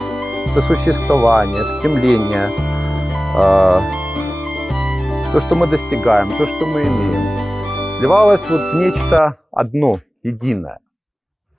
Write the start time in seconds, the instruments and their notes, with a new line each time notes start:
Already playing: fingered electric bass G1, fiddle B5
0.08 steel-string acoustic guitar G3 B3 D4 G4
0.22 fiddle C6
0.33 steel-string acoustic guitar G3 B3 D4 G4
0.46 fingered electric bass C2, steel-string acoustic guitar C3 G3 D4 E4 G4, fiddle C6
0.74 fiddle D6
0.87 steel-string acoustic guitar D4 E4 G4
1.00 steel-string acoustic guitar C3 G3 D4 E4 G4
1.26 steel-string acoustic guitar G3 D4 E4 G4
1.55 fiddle E6
1.65 steel-string acoustic guitar D4 E4 G4
1.77 steel-string acoustic guitar G3 D4 E4 G4
1.82 fiddle C6
1.91 steel-string acoustic guitar D4 E4 G4
2.04 steel-string acoustic guitar C3 G3 D4 E4 G4, fiddle D6
2.18 steel-string acoustic guitar D4 E4 G4
2.33 fiddle C6
2.43 steel-string acoustic guitar D4 E4 G4
2.57 fingered electric bass D2, steel-string acoustic guitar D3 F3 D4 E4 A4
2.96 steel-string acoustic guitar D4 E4 A4
3.09 steel-string acoustic guitar D3 F3 D4 E4 A4
3.14 fiddle B5
3.36 steel-string acoustic guitar F3 D4 E4 A4
3.41 fiddle A5
3.68 fiddle A5
3.76 steel-string acoustic guitar D4 E4 A4
3.89 steel-string acoustic guitar F3 D4 E4 A4
3.93 fiddle C6
4.15 steel-string acoustic guitar D3 F3 D4 E4 A4
4.19 fiddle D6
4.28 steel-string acoustic guitar D4 E4 A4
4.45 fiddle C6
4.56 steel-string acoustic guitar D4 E4 A4
4.68 fingered electric bass C2, steel-string acoustic guitar C3 G3 D4 E4 G4, fiddle B5
4.99 fiddle A5
5.08 steel-string acoustic guitar D4 E4 G4
5.22 steel-string acoustic guitar C3 G3 D4 E4 G4, fiddle G5
5.49 steel-string acoustic guitar G3 D4 E4 G4, fiddle C6
5.90 steel-string acoustic guitar D4 E4 G4
6.04 steel-string acoustic guitar G3 D4 E4 G4
6.30 steel-string acoustic guitar C3 G3 D4 E4 G4, fiddle C6
6.42 steel-string acoustic guitar D4 E4 G4
6.60 fiddle B5
6.69 steel-string acoustic guitar D4 E4 G4
6.83 fingered electric bass G1, steel-string acoustic guitar G2 D3 G3 B3 D4 G4
7.13 fiddle A5
7.22 steel-string acoustic guitar G3 B3 D4 G4
7.36 steel-string acoustic guitar G2 D3 G3 B3 D4 G4, fiddle B5
7.61 steel-string acoustic guitar G3 B3 D4 G4, fiddle D6
7.75 steel-string acoustic guitar G3 B3 D4 G4
8.02 steel-string acoustic guitar G3 B3 D4 G4
8.15 steel-string acoustic guitar G3 B3 D4 G4
8.41 steel-string acoustic guitar G2 D3 G3 B3 D4 G4, fiddle E6
8.55 steel-string acoustic guitar G3 B3 D4 G4
8.81 steel-string acoustic guitar G3 B3 D4 G4
8.95 fingered electric bass C2, steel-string acoustic guitar C3 G3 D4 E4 G4, fiddle D6